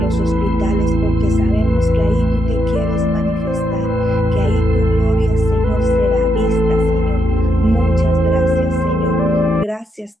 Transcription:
Already playing: synth drone A1 E2, analog synth pad A3 E4 B4, synth texture C4, soft synth lead A4
0.12 soft synth lead B4
1.56 soft synth lead B4
2.51 soft synth lead B4
2.75 soft synth lead D5
3.47 soft synth lead C5
3.70 soft synth lead B4
4.44 soft synth lead A4
5.39 soft synth lead A4
5.64 soft synth lead B4
6.35 soft synth lead A4
7.11 analog synth pad C5
7.29 soft synth lead C5
9.19 soft synth lead D5

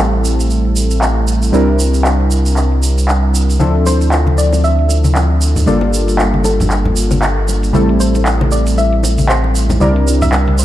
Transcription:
Already playing: sub bass A1, synth keys G3 A3 C4 E4 A4
0.13 closed hi-hat
0.25 shaker
0.39 closed hi-hat, shaker
0.50 shaker
0.65 closed hi-hat
0.76 shaker
0.91 closed hi-hat, shaker
1.02 clap, shaker
1.28 shaker
1.42 closed hi-hat, shaker
1.52 sub bass C2, synth keys G3 C4 D4 E4 A#4, shaker
1.68 closed hi-hat
1.79 shaker
1.94 closed hi-hat, shaker
2.05 clap, shaker
2.20 closed hi-hat
2.31 shaker
2.46 closed hi-hat, shaker
2.57 clap, shaker
2.72 closed hi-hat
2.83 shaker
2.98 closed hi-hat, shaker
3.09 clap, shaker
3.35 shaker
3.50 closed hi-hat, shaker
3.59 sub bass D2, synth keys F3 C4 D4 E4 A4, high bongo, high conga, shaker
3.75 closed hi-hat
3.86 synth pluck C5, high bongo, shaker
4.01 closed hi-hat, shaker
4.12 clap, shaker
4.27 closed hi-hat, high bongo, high conga
4.38 synth pluck D5, shaker
4.53 closed hi-hat, high bongo, shaker
4.64 synth pluck E5, shaker
4.79 closed hi-hat
4.89 high bongo, shaker
5.04 closed hi-hat, high conga, shaker
5.15 clap, high bongo, shaker
5.41 shaker
5.56 closed hi-hat, high bongo, low conga, shaker
5.66 sub bass G1, synth keys G3 A#3 D4 F4 A4, synth pluck D5, high conga, shaker
5.81 closed hi-hat, high bongo
5.94 shaker
6.08 closed hi-hat, shaker
6.19 clap, high bongo, shaker
6.34 closed hi-hat, high conga
6.44 synth pluck A4, high bongo, shaker
6.60 closed hi-hat, low conga, shaker
6.71 clap, shaker
6.85 closed hi-hat, high bongo, low conga
6.96 shaker
7.11 closed hi-hat, high bongo, high conga, shaker
7.22 clap, shaker
7.48 high bongo, shaker
7.63 closed hi-hat, shaker
7.73 sub bass A1, synth keys G3 A3 C4 E4 A4, high bongo, high conga, shaker
7.89 closed hi-hat
8.00 synth pluck C5, shaker
8.15 closed hi-hat, high bongo, shaker
8.26 clap, shaker
8.41 closed hi-hat, high bongo, high conga
8.52 synth pluck D5, shaker
8.67 closed hi-hat, shaker
8.78 synth pluck E5, high bongo, shaker
8.93 closed hi-hat
9.03 high bongo, shaker
9.18 closed hi-hat, high conga, shaker
9.29 synth pluck C5, clap, shaker
9.44 high bongo
9.55 shaker
9.69 closed hi-hat, high bongo, low conga, shaker
9.80 sub bass C2, synth keys G3 C4 D4 E4 A#4, synth pluck D5, high conga, shaker
9.96 closed hi-hat
10.07 high bongo, shaker
10.22 synth pluck E5, closed hi-hat, low conga, shaker
10.33 clap, high bongo, shaker
10.47 closed hi-hat, high conga
10.58 synth pluck C5, shaker

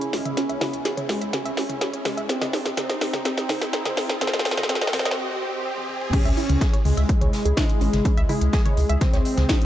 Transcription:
Already playing: analog synth pad C#4 E4 G#4, riser
0.01 synth arpeggio sound C#5, closed hi-hat
0.13 analog synth bass G#1, analog synth lead G#3, snare, open hi-hat
0.25 analog synth bass G#1, synth arpeggio sound E5, closed hi-hat, mid tom
0.37 analog synth lead C#4, synth arpeggio sound C#4, snare, closed hi-hat
0.49 analog synth bass C#2, synth arpeggio sound E5, closed hi-hat
0.61 synth arpeggio sound E4, snare, open hi-hat, mid tom
0.73 analog synth bass C#2, closed hi-hat
0.85 synth arpeggio sound G#4, snare, closed hi-hat
0.97 synth arpeggio sound C#5, closed hi-hat, mid tom
1.09 analog synth bass C#2, analog synth lead G#3, snare, open hi-hat
1.21 analog synth bass C#2, synth arpeggio sound E5, closed hi-hat
1.33 analog synth lead C#4, synth arpeggio sound C#4, snare, closed hi-hat, mid tom
1.45 analog synth bass C#2, synth arpeggio sound E5, closed hi-hat
1.57 synth arpeggio sound E4, snare, open hi-hat
1.70 analog synth bass C#2, closed hi-hat, mid tom
1.81 synth arpeggio sound G#4, snare, closed hi-hat
1.93 synth arpeggio sound C#5, closed hi-hat
2.05 analog synth bass C#2, analog synth lead G#3, snare, open hi-hat, mid tom
2.17 analog synth bass C#2, synth arpeggio sound E5, closed hi-hat
2.29 analog synth lead C4, synth arpeggio sound C4, analog synth pad C4 D#4, snare, closed hi-hat
2.41 analog synth bass C2, synth arpeggio sound D#5, snare, closed hi-hat, mid tom
2.53 synth arpeggio sound D#4, snare, open hi-hat
2.65 analog synth bass C2, snare, closed hi-hat
2.77 analog synth lead C4, synth arpeggio sound C4, snare, closed hi-hat, mid tom
2.89 synth arpeggio sound D#5, snare, closed hi-hat
3.01 analog synth bass C2, synth arpeggio sound D#4, snare, open hi-hat
3.13 analog synth bass C2, snare, closed hi-hat, mid tom
3.25 analog synth lead C4, synth arpeggio sound C4, snare, closed hi-hat
3.37 analog synth bass C2, synth arpeggio sound D#5, snare, closed hi-hat
3.49 synth arpeggio sound D#4, snare, open hi-hat, mid tom
3.61 analog synth bass C2, snare, closed hi-hat
3.73 analog synth lead C4, synth arpeggio sound C4, snare, closed hi-hat
3.85 synth arpeggio sound D#5, snare, closed hi-hat, mid tom
3.97 analog synth bass G#1, synth arpeggio sound D#4, snare, open hi-hat
4.09 analog synth bass G#1, snare, closed hi-hat
4.21 analog synth lead C4, synth arpeggio sound C4, snare, closed hi-hat, mid tom
4.27 snare
4.33 analog synth bass C2, synth arpeggio sound D#5, snare, closed hi-hat
4.39 snare
4.45 analog synth lead C4, synth arpeggio sound C4, snare, open hi-hat
4.51 snare
4.57 analog synth bass C2, synth arpeggio sound D#5, snare, closed hi-hat, mid tom
4.63 snare
4.69 analog synth lead C4, synth arpeggio sound C4, snare, closed hi-hat
4.75 snare
4.81 synth arpeggio sound D#5, snare, closed hi-hat
4.87 snare
4.93 analog synth bass C2, analog synth lead C4, synth arpeggio sound C4, snare, open hi-hat, mid tom
4.99 snare
5.05 analog synth bass C2, synth arpeggio sound D#5, snare, closed hi-hat
5.11 snare
5.17 analog synth lead C4
5.41 analog synth lead C4
5.65 analog synth lead C4
5.77 high tom
5.89 analog synth lead C4, mid tom
6.01 mid tom
6.13 analog synth pad G#3 E4 G#4, analog synth lead C#4, synth arpeggio sound C#4, kick, closed hi-hat, mid tom, crash
6.25 analog synth bass C#2, synth arpeggio sound E5, closed hi-hat
6.37 synth arpeggio sound E4, closed hi-hat, open hi-hat
6.49 analog synth bass C#2, closed hi-hat, mid tom
6.61 synth arpeggio sound G#4, kick, snare, closed hi-hat
6.73 synth arpeggio sound C#5, closed hi-hat
6.85 analog synth bass C#2, analog synth lead G#3, open hi-hat, mid tom
6.97 analog synth bass C#2, synth arpeggio sound E5, closed hi-hat
7.09 kick, closed hi-hat
7.21 analog synth bass C#2, synth arpeggio sound C#5, closed hi-hat, mid tom
7.33 snare, closed hi-hat, open hi-hat
7.45 analog synth bass C#2, synth arpeggio sound G#4, closed hi-hat
7.57 analog synth lead G#3, synth arpeggio sound E4, kick, snare, closed hi-hat, mid tom
7.69 closed hi-hat
7.81 analog synth bass G#1, synth arpeggio sound C#4, closed hi-hat, open hi-hat
7.93 analog synth bass G#1, snare, closed hi-hat, mid tom
8.05 synth arpeggio sound C#4, kick, closed hi-hat
8.17 analog synth bass C#2, synth arpeggio sound E5, closed hi-hat
8.29 analog synth lead G#3, synth arpeggio sound E4, closed hi-hat, open hi-hat, mid tom
8.41 analog synth bass C#2, closed hi-hat
8.53 synth arpeggio sound G#4, kick, snare, closed hi-hat
8.65 synth arpeggio sound C#5, closed hi-hat, mid tom
8.77 analog synth bass C#2, closed hi-hat, open hi-hat
8.89 analog synth bass C#2, synth arpeggio sound E5, closed hi-hat
9.01 analog synth lead C4, kick, snare, closed hi-hat, mid tom
9.13 analog synth bass C#2, synth arpeggio sound C#5, snare, closed hi-hat
9.25 closed hi-hat, open hi-hat
9.37 analog synth bass C#2, synth arpeggio sound G#4, snare, closed hi-hat, mid tom
9.49 synth arpeggio sound E4, kick, snare, closed hi-hat
9.61 closed hi-hat

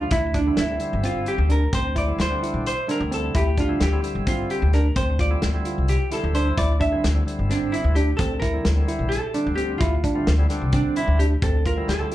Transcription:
Already playing: tonewheel organ D3 G3 C4 F4, hollow-body jazz guitar F4
0.11 upright bass D2, hollow-body jazz guitar E4, tine electric piano E4, kick, closed hi-hat
0.34 tine electric piano D4, hollow-body jazz guitar D4, kick, closed hi-hat
0.46 tonewheel organ D3 G3 C4 E4
0.57 upright bass D2, hollow-body jazz guitar E4, snare, closed hi-hat
0.69 tonewheel organ D3 G3 C4 E4
0.79 tonewheel organ D3 G3 C4 E4, closed hi-hat
0.93 upright bass G1
1.04 tine electric piano C4, hollow-body jazz guitar F4, closed hi-hat
1.26 hollow-body jazz guitar G4, closed hi-hat
1.38 upright bass D2
1.49 tine electric piano D4, hollow-body jazz guitar A#4, closed hi-hat
1.73 upright bass D2, tine electric piano C4, hollow-body jazz guitar C5, kick, closed hi-hat
1.96 tine electric piano E4, hollow-body jazz guitar D5, kick, closed hi-hat
2.06 tonewheel organ D3 G3 C4 E4
2.18 upright bass D2, hollow-body jazz guitar C5, snare, closed hi-hat
2.29 tonewheel organ D3 G3 C4 D4
2.43 tine electric piano E4, closed hi-hat
2.54 upright bass A#1
2.66 hollow-body jazz guitar C5, closed hi-hat
2.87 tonewheel organ D3 G3 C4 E4, tine electric piano D4, hollow-body jazz guitar A#4, snare, closed hi-hat
3.00 upright bass D2
3.12 tine electric piano C4, hollow-body jazz guitar A4, closed hi-hat
3.35 upright bass D2, tine electric piano E4, hollow-body jazz guitar G4, kick, closed hi-hat
3.58 tine electric piano D4, hollow-body jazz guitar F4, kick, closed hi-hat
3.68 tonewheel organ D3 G3 C4 E4
3.80 upright bass D2, hollow-body jazz guitar G4, snare, closed hi-hat
3.92 tonewheel organ D3 G3 C4 E4
4.02 tonewheel organ D3 G3 C4 E4, closed hi-hat
4.15 upright bass G1
4.27 tine electric piano C4, hollow-body jazz guitar F4, kick, closed hi-hat
4.50 hollow-body jazz guitar G4, closed hi-hat
4.62 upright bass D2
4.73 tine electric piano D4, hollow-body jazz guitar A#4, snare, closed hi-hat
4.96 upright bass D2, tine electric piano C4, hollow-body jazz guitar C5, kick, closed hi-hat
5.19 tine electric piano F4, hollow-body jazz guitar D5, kick, snare, closed hi-hat
5.29 tonewheel organ D3 G3 C4 E4
5.42 upright bass D2, snare, closed hi-hat
5.53 tonewheel organ D3 G3 C4 E4
5.65 tine electric piano F4, closed hi-hat
5.78 upright bass C2
5.88 hollow-body jazz guitar G4, closed hi-hat
6.10 tonewheel organ D3 G3 C4 E4, tine electric piano E4, hollow-body jazz guitar A4, snare, closed hi-hat
6.24 upright bass D2
6.35 tine electric piano D4, hollow-body jazz guitar C5, closed hi-hat
6.58 upright bass D2, tine electric piano E4, hollow-body jazz guitar D5, kick, closed hi-hat
6.80 tine electric piano D4, hollow-body jazz guitar E5, kick, closed hi-hat
6.91 tonewheel organ D3 G3 C4 E4
7.04 upright bass D2, snare, closed hi-hat
7.14 tonewheel organ D3 G3 C4 E4
7.26 tonewheel organ D3 G3 C4 E4, closed hi-hat
7.39 upright bass G1
7.50 tine electric piano C4, hollow-body jazz guitar D4, snare, closed hi-hat
7.72 hollow-body jazz guitar E4, closed hi-hat
7.84 upright bass D2
7.95 tine electric piano D4, hollow-body jazz guitar G4, closed hi-hat
8.17 upright bass D2, tine electric piano C4, hollow-body jazz guitar A4, kick, closed hi-hat
8.40 tine electric piano E4, hollow-body jazz guitar A#4, kick, snare, closed hi-hat
8.53 tonewheel organ D3 G3 C4 E4
8.65 upright bass D2, snare, closed hi-hat
8.75 tonewheel organ D3 G3 C4 E4
8.88 tine electric piano E4, closed hi-hat
8.99 upright bass A#1
9.09 hollow-body jazz guitar A4, closed hi-hat
9.34 tonewheel organ D3 G3 C4 D4, tine electric piano D4, closed hi-hat
9.46 upright bass D2
9.55 tine electric piano C4, hollow-body jazz guitar G4, closed hi-hat
9.78 upright bass D2, tine electric piano E4, hollow-body jazz guitar F4, kick, closed hi-hat
10.04 tine electric piano D4, kick, closed hi-hat
10.14 tonewheel organ D3 G3 C4 F4
10.27 upright bass D2, snare, closed hi-hat
10.38 tonewheel organ D3 G3 C4 E4
10.49 tonewheel organ D3 G3 C4 D4, snare, closed hi-hat
10.61 upright bass C2
10.73 tine electric piano C4, hollow-body jazz guitar D4, kick, closed hi-hat
10.96 hollow-body jazz guitar E4, closed hi-hat
11.08 upright bass D2
11.19 tine electric piano D4, hollow-body jazz guitar G4, closed hi-hat
11.42 upright bass D2, tine electric piano C4, hollow-body jazz guitar A4, kick, closed hi-hat
11.66 tine electric piano F4, hollow-body jazz guitar A#4, kick, closed hi-hat
11.76 tonewheel organ D3 G3 C4 E4
11.88 upright bass D2, hollow-body jazz guitar A4, snare, closed hi-hat
12.00 tonewheel organ D3 G3 C4 E4
12.12 closed hi-hat

